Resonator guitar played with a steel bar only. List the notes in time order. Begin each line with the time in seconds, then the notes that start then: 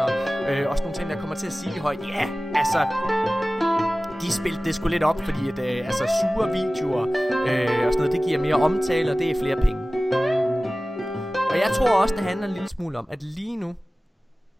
0.07 C5
0.27 C#5
2.54 A5
2.72 G5
2.90 C5
3.09 A4
3.26 C5
3.42 A4
3.60 E4
3.79 E4
5.90 C5
6.07 E5
7.14 D5
7.31 C5
7.48 D5
7.67 A4
10.12 C5
10.30 E5
11.34 C5
11.50 C5
11.67 C5
11.86 A4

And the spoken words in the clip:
og øh, også nogle ting, der kommer til at sige højt, ja, altså, de spilte det sgu lidt op, fordi at, øh, altså, sure videoer øh, og sådan noget, det giver mere omtale, og det er flere penge. Og jeg tror også, det handler en lille smule om, at lige nu,